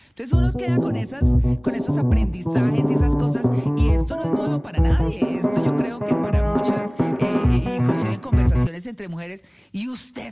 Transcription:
0.33 overdriven electric guitar B2, kick, closed hi-hat, tambourine
0.55 overdriven electric guitar B3, closed hi-hat, tambourine
0.68 overdriven electric guitar B2, tambourine
0.77 overdriven electric guitar E3, snare, closed hi-hat, tambourine
0.90 overdriven electric guitar A2, closed hi-hat
1.00 closed hi-hat, tambourine
1.13 tambourine
1.21 overdriven electric guitar B2, kick, closed hi-hat, tambourine
1.35 kick
1.44 overdriven electric guitar B2, closed hi-hat, tambourine
1.57 tambourine
1.66 snare, closed hi-hat, tambourine
1.79 snare
1.89 overdriven electric guitar D3, snare, closed hi-hat, tambourine
2.01 overdriven electric guitar B2, tambourine
2.11 overdriven electric guitar A2, kick, closed hi-hat, tambourine
2.24 closed hi-hat
2.33 closed hi-hat, tambourine
2.46 overdriven electric guitar E3, tambourine
2.55 overdriven electric guitar B2, snare, closed hi-hat, tambourine
2.68 overdriven electric guitar D3, closed hi-hat
2.78 overdriven electric guitar D3, snare, closed hi-hat, tambourine
2.84 snare, closed hi-hat
2.90 snare, closed hi-hat, tambourine
2.95 snare, closed hi-hat
3.00 kick, open hi-hat, tambourine
3.13 snare
3.22 overdriven electric guitar D3, closed hi-hat, tambourine
3.35 snare, tambourine
3.44 overdriven electric guitar B2, snare, closed hi-hat, tambourine
3.57 snare
3.66 overdriven electric guitar D3, closed hi-hat, tambourine
3.79 kick, tambourine
3.89 overdriven electric guitar E3, kick, closed hi-hat, tambourine
4.11 overdriven electric guitar E4, closed hi-hat, tambourine
4.24 overdriven electric guitar E3, tambourine
4.33 overdriven electric guitar G#3, snare, closed hi-hat, tambourine
4.46 overdriven electric guitar D3, closed hi-hat
4.55 closed hi-hat, tambourine
4.68 tambourine
4.78 overdriven electric guitar E3, kick, closed hi-hat, tambourine
4.90 kick
4.99 overdriven electric guitar E3, closed hi-hat, tambourine
5.12 tambourine
5.22 snare, closed hi-hat, tambourine
5.35 snare
5.44 overdriven electric guitar G#3, snare, closed hi-hat, tambourine
5.57 overdriven electric guitar E3, snare, closed hi-hat, tambourine
5.66 overdriven electric guitar D3, snare, closed hi-hat
5.79 snare, closed hi-hat
5.88 closed hi-hat, tambourine
6.01 overdriven electric guitar G#3, tambourine
6.11 overdriven electric guitar E3, snare, closed hi-hat, tambourine
6.23 overdriven electric guitar G#3, closed hi-hat
6.33 overdriven electric guitar G#3, kick, closed hi-hat, tambourine
6.46 tambourine
6.55 snare, closed hi-hat, tambourine
6.68 snare, closed hi-hat
6.77 overdriven electric guitar G#3, tambourine
6.90 closed hi-hat, tambourine
6.99 overdriven electric guitar E3, snare, closed hi-hat
7.13 snare
7.22 overdriven electric guitar G#3, snare, closed hi-hat, tambourine
7.35 snare, closed hi-hat, tambourine
7.44 overdriven electric guitar B2, kick, closed hi-hat, tambourine
7.66 overdriven electric guitar B3, closed hi-hat, tambourine
7.79 overdriven electric guitar B2, tambourine
7.88 overdriven electric guitar E3, snare, closed hi-hat, tambourine
8.01 overdriven electric guitar A2, closed hi-hat
8.11 closed hi-hat, tambourine
8.24 tambourine
8.33 overdriven electric guitar B2, kick, closed hi-hat, tambourine
8.46 kick
8.55 overdriven electric guitar B2, closed hi-hat, tambourine

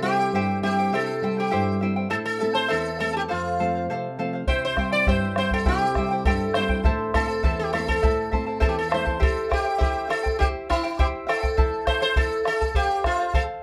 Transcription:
Already playing: nylon-string guitar C3
0.02 nylon-string guitar G3 C4 E4, charango E4 C5 E5 G5, sitar G4
0.19 charango E4 C5 G5
0.32 nylon-string guitar G2, charango E4 G4 C5 E5 G5
0.62 nylon-string guitar G3 C4 E4, charango E4 C5 E5 G5, sitar G4
0.79 charango E4 C5 G5
0.92 nylon-string guitar C3, charango E4 G4 C5 E5 G5, sitar A4
1.22 nylon-string guitar G3 C4 E4, charango E4 C5 E5 G5
1.37 charango E4 C5 G5, sitar G4
1.51 nylon-string guitar G2, charango E4 G4 C5 E5 G5
1.81 nylon-string guitar G3 C4 E4, charango E4 C5 E5 G5
1.96 charango E4 C5 G5
2.10 nylon-string guitar A2, charango E4 A4 C5 E5 A5, sitar A4
2.25 sitar A4
2.40 nylon-string guitar A3 C4 E4, charango E4 A4 E5 A5
2.54 charango E4 A4 A5, sitar C5
2.68 nylon-string guitar E2, charango E4 A4 C5 E5 A5, sitar A4
2.99 nylon-string guitar A3 C4 E4, charango E4 A4 E5 A5, sitar A4
3.13 charango E4 A4 A5, sitar G4
3.28 nylon-string guitar F2, sitar F4, charango A4 C5 F5
3.60 nylon-string guitar F3 A3 C4, charango A4 C5 F5
3.75 charango C5 F5
3.89 nylon-string guitar C3, charango A4 C5 F5
4.18 nylon-string guitar F3 A3 C4, charango A4 C5 F5
4.33 charango C5 F5
4.47 nylon-string guitar C3, charango E4 G4 C5 E5 G5, sitar C5, bombo low
4.65 sitar C5
4.77 nylon-string guitar G3 C4 E4, charango E4 C5 E5 G5, bombo rim, bombo low
4.92 charango E4 C5 G5, sitar D5
5.07 nylon-string guitar G2, charango E4 G4 C5 E5 G5, sitar C5, bombo low
5.36 nylon-string guitar G3 C4 E4, charango E4 C5 E5 G5, sitar C5, bombo rim
5.51 charango E4 C5 G5, sitar A4, bombo low
5.65 nylon-string guitar C3, charango E4 G4 C5 E5 G5, sitar G4, bombo low
5.95 nylon-string guitar G3 C4 E4, charango E4 C5 E5 G5, bombo rim, bombo low
6.11 charango E4 C5 G5
6.25 nylon-string guitar G2, charango E4 G4 C5 E5 G5, sitar A4, bombo low
6.54 nylon-string guitar G3 C4 E4, charango E4 C5 E5 G5, sitar C5, bombo rim
6.69 charango E4 C5 G5, bombo low
6.84 nylon-string guitar A2, charango E4 A4 C5 E5 A5, bombo low
7.14 nylon-string guitar A3 C4 E4, charango E4 C5 E5 A5, sitar A4, bombo rim, bombo low
7.28 charango E4 C5 A5
7.43 nylon-string guitar E2, charango E4 A4 C5 E5 A5, bombo low
7.59 sitar G4
7.73 nylon-string guitar A3 C4 E4, charango E4 C5 E5 A5, sitar A4, bombo rim
7.88 charango E4 C5 A5, sitar A4, bombo low
8.02 nylon-string guitar A2, charango E4 A4 C5 E5 A5, bombo low
8.31 nylon-string guitar A3 C4 E4, charango E4 C5 E5 A5, bombo low
8.46 charango E4 C5 A5
8.60 nylon-string guitar E2, charango E4 A4 C5 E5 A5, sitar A4, bombo low
8.69 sitar G4
8.79 sitar A4
8.90 nylon-string guitar A3 C4, charango E4 C5 E5 A5, bombo rim
8.94 nylon-string guitar E4, sitar C5
9.05 charango E4 C5 A5, bombo low
9.20 charango E4 G4 C5 E5 G5, sitar A4, bombo low
9.49 charango E4 C5 E5 G5, sitar G4, bombo rim, bombo low
9.64 charango E4 C5 G5
9.78 charango E4 G4 C5 E5 G5, sitar G4, bombo low
10.08 charango E4 C5 E5 G5, sitar A4, bombo rim
10.23 charango E4 C5 G5, bombo low
10.39 charango E4 G4 C5 E5 G5, sitar G4, bombo low
10.69 sitar E4, charango E4 C5 E5 G5, bombo rim, bombo low
10.83 charango E4 C5 G5
10.99 charango E4 G4 C5 E5 G5, sitar G4, bombo low
11.27 charango E4 C5 E5 G5, sitar A4, bombo rim
11.43 charango E4 C5 G5, bombo low
11.57 charango E4 A4 C5 E5 A5, bombo low
11.87 charango E4 A4 E5 A5, sitar C5, bombo rim, bombo low
12.01 charango E4 A4 A5, sitar C5
12.16 charango E4 A4 C5 E5 A5, sitar A4, bombo low
12.45 charango E4 A4 E5 A5, sitar A4, bombo rim
12.61 charango E4 A4 A5, bombo low
12.75 sitar G4, charango A4 C5 F5, bombo low
13.04 sitar F4, charango A4 C5 F5, bombo rim, bombo low
13.20 charango C5 F5
13.34 charango A4 C5 F5, sitar A4, bombo low

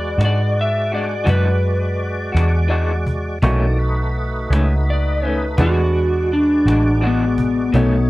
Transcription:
Already playing: fingered electric bass E2, tonewheel organ G#3 F#4 D5, upright piano F#4 G#4 B4 D5, electric slide guitar D5
0.18 fingered electric bass G#2, clean electric guitar G#3 D4 F#4, cajon slap
0.25 electric slide guitar D5
0.54 cajon slap
0.61 electric slide guitar E5
0.91 clean electric guitar G#3 D4 F#4, electric slide guitar D5, cajon slap
1.24 fingered electric bass F#2, clean electric guitar E3 G#3 D4 F#4, cajon bass
1.29 electric slide guitar B4
1.63 cajon slap
1.99 cajon slap
2.32 fingered electric bass E2, clean electric guitar G#3 D4 F#4
2.37 cajon slap
2.68 clean electric guitar E3 G#3 D4 F#4, cajon slap
3.07 cajon bass
3.42 fingered electric bass B1, clean electric guitar B2 D#3 A3 C#4, tonewheel organ E3 A#3 D5, upright piano D#4 F#4 A4 C#6, cajon bass
3.79 tonewheel organ A3 D#4 B4, cajon slap
4.14 cajon slap
4.50 fingered electric bass C#2, clean electric guitar D#3 A3 C#4, cajon slap
4.86 cajon slap
4.90 electric slide guitar D5
5.22 clean electric guitar D#3 A3 C#4, cajon slap
5.26 electric slide guitar B4
5.58 fingered electric bass E2, clean electric guitar E3 G#3 D4 F#4, tonewheel organ A3 F#4 D5, upright piano D4 F#4 G#4 B4, electric slide guitar F#4, cajon bass
5.93 tonewheel organ G#3 F#4 D5, cajon slap
6.31 electric slide guitar D4, cajon slap
6.66 fingered electric bass A1, clean electric guitar G#3 D4 F#4, cajon slap
7.01 clean electric guitar E3 G#3 D4 F#4, cajon slap
7.07 electric slide guitar B3
7.38 cajon bass
7.73 fingered electric bass B1, clean electric guitar B2 D#3 A3 C#4, tonewheel organ A3 D#4 C#5, electric slide guitar B3, upright piano D#4 F#4 A4 C#5, cajon bass

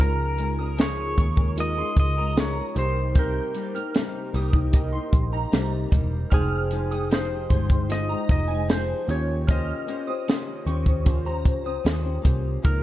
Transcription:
0.00 picked electric bass C#2, nylon-string guitar C#3 F3 G#3 C#4 G#4 A#4, synth keys D#4 F4 G#4 A#4, electric slide guitar A#4, synth bell F6
0.38 nylon-string guitar G#3 C#4 G#4 A#4, closed hi-hat
0.58 nylon-string guitar G#3 C#4 G#4 A#4, synth bell D#6
0.77 nylon-string guitar C#3 F3 G#3 C#4 G#4 A#4, snare, closed hi-hat
0.81 electric slide guitar C#5
1.17 picked electric bass D#2, nylon-string guitar G#3 C#4 G#4 A#4, synth bell C#6, kick, closed hi-hat
1.36 nylon-string guitar G#3 C#4 G#4 A#4, kick
1.56 nylon-string guitar G#3 C#4 G#4 A#4, synth keys D#4 F4 G#4 A#4, closed hi-hat
1.60 electric slide guitar D#5
1.75 nylon-string guitar G#3 C#4 G#4 A#4, synth bell C6
1.97 picked electric bass C#2, electric slide guitar D#5, kick, closed hi-hat
2.17 nylon-string guitar G#3 C#4 G#4 A#4, synth bell A#5
2.36 nylon-string guitar C#3 F3 G#3 C#4 G#4 A#4, snare, closed hi-hat
2.40 electric slide guitar C#5
2.56 nylon-string guitar G#3 C#4 G#4 A#4
2.75 picked electric bass C2, nylon-string guitar G3 A#3 D#4 G4, synth keys D#4 G4 A#4 C5, electric slide guitar C5, closed hi-hat
3.15 nylon-string guitar C3 G3 A#3 D#4 G4, synth bell G6, kick, closed hi-hat
3.19 electric slide guitar A#4
3.54 nylon-string guitar G3 A#3 D#4 G4, closed hi-hat
3.74 nylon-string guitar A#3 D#4 G4, synth bell F6, closed hi-hat
3.94 nylon-string guitar C3 G3 A#3 D#4 G4, snare, closed hi-hat
4.33 picked electric bass C2, nylon-string guitar G3 A#3 D#4 G4, synth bell D#6, closed hi-hat
4.52 nylon-string guitar A#3 D#4 G4, kick
4.72 nylon-string guitar G3 A#3 D#4 G4, synth keys D#4 G4 A#4 D#5, kick, closed hi-hat
4.92 nylon-string guitar A#3 D#4 G4, synth bell C6
5.13 picked electric bass A#1, kick, closed hi-hat
5.32 nylon-string guitar A#3 D#4 G4, synth bell A#5
5.51 picked electric bass C2, nylon-string guitar C3 G3 A#3 D#4 G4, snare, closed hi-hat
5.90 picked electric bass E1, nylon-string guitar G3 A#3 D#4 G4, kick, closed hi-hat
6.30 picked electric bass F1, nylon-string guitar F3 G#3 D#4, synth keys D#4 G#4 C5 G5, electric slide guitar G#4, synth bell F6, kick, closed hi-hat
6.71 nylon-string guitar F3 G#3 D#4 G4, closed hi-hat
6.91 nylon-string guitar G#3 D#4 G4, synth bell D#6, closed hi-hat
7.10 nylon-string guitar F3 G#3 D#4 G4, electric slide guitar C5, snare, closed hi-hat
7.50 picked electric bass G1, nylon-string guitar F3 G#3 D#4 G4, synth bell C6, kick, closed hi-hat
7.69 nylon-string guitar G#3 D#4 G4, kick, closed hi-hat
7.89 nylon-string guitar F3 G#3 D#4 G4, synth keys D#4 F4 G#4 C5, electric slide guitar D#5, snare, closed hi-hat
8.08 nylon-string guitar G#3 D#4 G4, synth bell A#5
8.29 picked electric bass F1, electric slide guitar D#5, kick, closed hi-hat
8.48 nylon-string guitar G#3 D#4 G4, synth bell G#5
8.68 nylon-string guitar F3 G#3 D#4 G4, electric slide guitar C5, snare, closed hi-hat
9.06 picked electric bass D#2, nylon-string guitar A#3 C#4 G4, synth keys C#4 F4 G4, closed hi-hat
9.11 synth keys C#5, electric slide guitar C#5
9.47 nylon-string guitar D#3 A#3 C#4 G4 C5, electric slide guitar D#5, synth bell F6, kick, closed hi-hat
9.87 nylon-string guitar A#3 C#4 G4 C5, closed hi-hat
10.07 nylon-string guitar C#4 G4 C5, synth bell D#6
10.27 nylon-string guitar D#3 A#3 C#4 G4 C5, snare, closed hi-hat
10.65 picked electric bass D#2, nylon-string guitar A#3 C#4 G4 C5, synth bell C#6, closed hi-hat
10.86 nylon-string guitar C#4 G4 C5, kick, closed hi-hat
11.05 nylon-string guitar A#3 C#4 G4 C5, synth keys C#4 F4 G4 C5, kick, closed hi-hat
11.25 nylon-string guitar C#4 G4 C5, synth bell A#5
11.45 picked electric bass C#2, kick, closed hi-hat
11.64 nylon-string guitar C#4 G4 C5, synth bell D#6
11.84 picked electric bass D#2, nylon-string guitar D#3 A#3 C#4 G4 C5, snare, closed hi-hat
12.02 nylon-string guitar C#4 G4 C5
12.22 picked electric bass C2, nylon-string guitar A#3 C#4 G4 C5, kick, closed hi-hat
12.62 picked electric bass C#2, nylon-string guitar C#3 F3 A#3 F4 G#4, synth keys A#3 D#4 F4, electric slide guitar A#4, synth bell F6, kick, closed hi-hat
12.66 synth keys G#4

